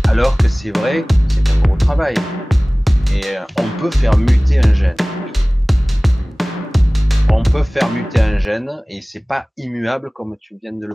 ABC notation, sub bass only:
X:1
M:4/4
L:1/16
Q:"Swing 16ths" 1/4=85
K:Fm
V:1 name="Sub bass" clef=bass
F,,,2 z4 A,,,4- A,,, z3 F,,,2 | G,,,2 z4 G,,,2 C,,4 z2 =E,,,2 | F,,,2 z4 A,,,4- A,,, z3 F,,,2 |]